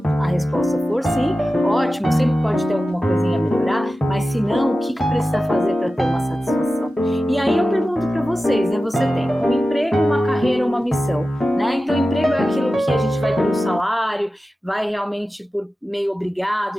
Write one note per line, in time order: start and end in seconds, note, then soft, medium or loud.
0.05 0.47 D2 medium
0.54 0.89 F3 medium
0.54 0.89 C4 medium
0.54 0.89 D4 medium
1.04 1.47 A1 medium
1.04 1.37 F5 medium
1.39 1.99 D5 medium
1.54 1.88 F3 medium
1.54 1.88 C4 medium
1.54 1.89 D4 medium
2.04 2.46 D#2 medium
2.04 2.46 D#3 medium
2.04 2.49 F#5 medium
2.53 2.87 F#3 medium
2.53 2.87 C#4 soft
2.53 2.88 D#4 medium
3.02 3.44 G#2 medium
3.02 3.45 C4 medium
3.51 3.86 G#3 medium
3.51 3.86 A#3 medium
3.51 3.86 C4 medium
3.51 3.86 F#4 medium
4.01 4.43 C#2 medium
4.50 4.85 A#3 medium
4.50 4.85 C#4 medium
4.50 4.85 D#4 soft
4.50 4.85 F4 medium
5.00 5.42 G#1 medium
5.00 5.32 G#5 medium
5.34 5.94 D#5 medium
5.49 5.84 A#3 medium
5.49 5.84 C#4 medium
5.49 5.84 D#4 soft
5.49 5.84 F4 medium
5.98 6.40 C2 medium
5.98 6.44 G5 medium
6.47 6.82 A#3 medium
6.47 6.82 C4 soft
6.47 6.82 D4 medium
6.47 6.82 D#4 medium
6.97 7.39 F2 medium
6.97 7.39 A3 medium
7.47 7.81 G3 medium
7.47 7.81 A3 medium
7.47 7.81 D#4 medium
7.47 7.81 F4 medium
7.96 8.38 A#1 medium
8.44 8.79 A#3 medium
8.44 8.79 D4 medium
8.44 8.79 G4 medium
8.94 9.36 F1 medium
8.94 9.36 F2 medium
8.94 9.27 F5 medium
9.29 9.89 D5 medium
9.43 9.78 A#3 medium
9.43 9.78 D4 medium
9.43 9.78 G4 medium
9.92 10.35 G#2 medium
9.92 10.34 G#3 medium
9.92 10.38 F#5 medium
10.42 10.76 G#3 medium
10.42 10.77 B3 medium
10.42 10.77 F#4 medium
10.91 11.34 C#2 medium
11.40 11.75 B3 medium
11.40 11.75 C#4 medium
11.40 11.75 F4 medium
11.89 12.32 F#2 medium
11.89 12.32 A#3 medium
12.24 12.69 D#5 medium
12.38 12.73 F#3 medium
12.38 12.73 G#3 soft
12.38 12.74 A#3 medium
12.38 12.74 D#4 medium
12.74 12.88 C#5 medium
12.88 13.30 C#2 medium
12.88 13.21 C5 medium
13.23 13.37 C#5 medium
13.37 13.72 F#3 medium
13.37 13.72 G#3 medium
13.37 13.72 A#3 medium
13.37 13.72 D#4 medium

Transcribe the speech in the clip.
a, resposta for sim, ótimo, sempre pode ter alguma coisinha a melhorar, mas se não, o que, que precisa fazer para ter uma satisfação? E aí eu pergunto para vocês, né? Você tem um emprego, uma carreira, uma missão. Né? Então, emprego é aquilo que a gente vai pelo salário, vai realmente por meio obrigado,